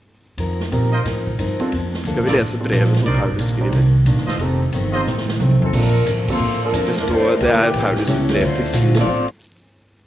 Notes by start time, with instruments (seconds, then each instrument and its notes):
0.38 upright bass F2, steel-string acoustic guitar F3 C4 D#4 A#4, ride
0.60 snare
0.71 upright bass A#2, steel-string acoustic guitar F3 C4 D#4 A#4, grand piano C4 D#4 G4 A#4, hi-hat pedal, ride
0.92 trumpet section F4 A#4 C5 D#5
1.05 upright bass A2, steel-string acoustic guitar F3 C4 D#4 A#4, snare, ride
1.27 kick
1.38 upright bass G2, steel-string acoustic guitar F3 C4 D#4 A#4, hi-hat pedal, ride
1.60 grand piano C4 D4 F4 A4, muted upright bass stroke, ride
1.71 upright bass F2, steel-string acoustic guitar F3 A#3 D4 A4, ride
1.94 snare
2.05 upright bass D2, steel-string acoustic guitar F3 A#3 D4 A4, hi-hat pedal, ride
2.17 upright bass A#1
2.27 upright bass A1, trumpet section F4 A4 A#4 D5, snare, ride
2.39 upright bass A1, steel-string acoustic guitar F3 A#3 D4 A4
2.60 grand piano C4 D4 F4 A4
2.72 upright bass A#1, steel-string acoustic guitar F3 A#3 D4 A4, hi-hat pedal, ride
2.84 snare
2.94 snare, ride
3.05 upright bass C2, steel-string acoustic guitar C3 D#3 A#3 D4, grand piano D4 D#4 G4 A#4, trumpet section D#4 A#4 C5 D5, ride
3.16 upright bass A#1
3.27 upright bass G1
3.38 upright bass A#1, steel-string acoustic guitar C3 D#3 A#3 D4, hi-hat pedal, ride
3.61 grand piano D4 D#4 G4 C5
3.70 upright bass C2, steel-string acoustic guitar C3 D#3 A#3 D4, ride
4.05 upright bass A#1, steel-string acoustic guitar C3 D#3 A#3 D4, hi-hat pedal, ride
4.16 upright bass G1, snare
4.26 upright bass D#1, trumpet section F4 A4 C5 D#5, snare
4.38 upright bass F1, steel-string acoustic guitar F2 D#3 A3, grand piano C4 D#4 G4 A4, ride
4.42 steel-string acoustic guitar C4
4.72 upright bass G1, steel-string acoustic guitar F2 D#3 A3 C4, hi-hat pedal, ride
4.93 grand piano C4 D#4 G4 C5, trumpet section F4 A4 C5 D#5, ride
5.06 upright bass A1, steel-string acoustic guitar F2 D#3 A3 C4, snare
5.17 snare
5.29 snare
5.39 upright bass C2, steel-string acoustic guitar F2 D#3 A3 C4, hi-hat pedal, high tom
5.51 high tom
5.61 saxophone section F3 C4 D#4 A4, muted upright bass stroke, floor tom
5.73 upright bass A#1, steel-string acoustic guitar A#2 F3 A3 D4, grand piano A#3 C4 D4 F4 A4, kick, crash
5.78 saxophone section F3 D4 A4 A#4
6.06 upright bass A1, steel-string acoustic guitar A#2 F3 A3 D4, hi-hat pedal, ride
6.28 grand piano A#3 C4 D4 F4 A4, muted upright bass stroke, kick, crash
6.33 saxophone section A#3 F4 A4 C5
6.40 upright bass A2, steel-string acoustic guitar A#2 F3 A3 D4
6.65 saxophone section F3 D4 A4 A#4
6.72 upright bass F2, steel-string acoustic guitar A#2 F3 A3 D4, hi-hat pedal, ride
6.85 snare
6.97 saxophone section F3 A3 D4 A#4, snare
7.07 upright bass E2, steel-string acoustic guitar E3 A#3 D4 G4, ride
7.12 saxophone section A3 D4 F4 C5
7.34 saxophone section G3 D4 E4 A#4
7.40 upright bass D2, steel-string acoustic guitar E3 A#3 D4 G4, hi-hat pedal, ride
7.45 saxophone section E3 A#3 D4 G4
7.62 ride
7.73 upright bass A1, steel-string acoustic guitar A2 G3 C#4 E4, ride
7.95 muted upright bass stroke, snare
8.06 upright bass C#2, steel-string acoustic guitar A2 G3 C#4 E4, grand piano G3 B3 C#4 E4, hi-hat pedal, ride
8.10 grand piano A4
8.29 snare, ride
8.33 saxophone section G3 C#4 E4 A4
8.40 upright bass D2, steel-string acoustic guitar D3 A3 C4 F4, ride
8.45 saxophone section A3 D4 F4 C5
8.73 upright bass A#1, steel-string acoustic guitar D3 A3 C4 F4, hi-hat pedal, ride
8.94 grand piano A3 C4 D4 F4 A4, snare, ride
8.99 saxophone section C4 F4 A4 D5
9.06 upright bass A1, steel-string acoustic guitar D3 A3 C4 F4
9.28 ride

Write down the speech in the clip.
Skal vi lese brevet som Paulus skriver? Det, står, det er Paulus' brev til Filemon.